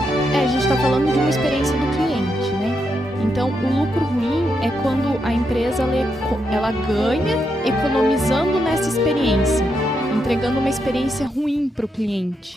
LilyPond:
<<
  \new Staff \with { instrumentName = "Violin section" } { \time 2/4 \key g \major \tempo 4 = 118 d''8. fis''16 g''8 a''8 | g''16 fis''16 e''8 d''8. fis''16 | g''4. r8 | \key g \minor r8 d''4 d''8 |
d''8 d''8 d''8 d''8 | d''8 d''4 d''8 | r8 e''8 fis''8 fis''8 | g''8 g''8 ees''8 ees''8 |
d''8 d''8 d''8 d''8 | ees''4 d''4 | d''4. r8 | }
  \new Staff \with { instrumentName = "Violin section" } { \time 2/4 \key g \major fis'4 g'4 | c''4 a'4 | b'4 e''8 d''8 | \key g \minor d'8. f'16 g'8 a'8 |
bes'8 a'8 g'8 d'8 | d'8. ees'16 fis'8 g'8 | a'8 g'8 fis'8 c'8 | ees'8. f'16 g'8 a'8 |
d'8. fis'16 g'8 bes'8 | ees'8. g'16 a'8 fis'8 | g'4. r8 | }
  \new Staff \with { instrumentName = "Viola section" } { \time 2/4 \key g \major << { fis'8 fis'8 g'8 g'8 | g'8 g'8 fis'8 fis'8 | g'8 g'8 g'8 g'8 | \key g \minor r8 d'4 d'8 |
d'8 d'8 d'8 d'8 | fis'8 fis'4 fis'8 | r8 g'8 fis'8 fis'8 | bes'8 bes'8 a'8 a'8 |
fis'8 fis'8 g'8 g'8 | g'4 fis'4 | g'4. r8 | } \\ { a8 a8 g8 g8 | a8 a8 c'8 c'8 | b8 b8 b8 b8 | r8 bes4 bes8 |
c'8 c'8 bes8 bes8 | a8 a4 a8 | r8 a8 a8 a8 | g8 g8 a8 a8 |
a8 a8 bes8 bes8 | a8 bes8 c'4 | bes4. r8 | } >> }
  \new Staff \with { instrumentName = "Cello section" } { \clef bass \time 2/4 \key g \major d4 b,4 | c4 d4 | g,4 g,4 | \key g \minor g,4 g,4 |
fis,4 g,4 | d,4 d,4 | cis,4 d,4 | ees,4 c,4 |
d,4 bes,4 | c4 d4 | g,4 bes,8 a,8 | }
  \new Staff \with { instrumentName = "Double bass section" } { \clef bass \time 2/4 \key g \major d,4 b,,4 | c,4 d,4 | g,,4 g,,4 | \key g \minor g,,4 g,,4 |
fis,,4 g,,4 | d,4 d,4 | cis,4 d,4 | ees,4 c,4 |
d,4 bes,,4 | c,4 d,4 | g,,4. r8 | }
>>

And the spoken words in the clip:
É, a gente tá falando de uma experiência do cliente, né? Então, o lucro ruim é quando a empresa ela, ela ganha economizando nessa experiência. entregando uma experiência ruim pro cliente.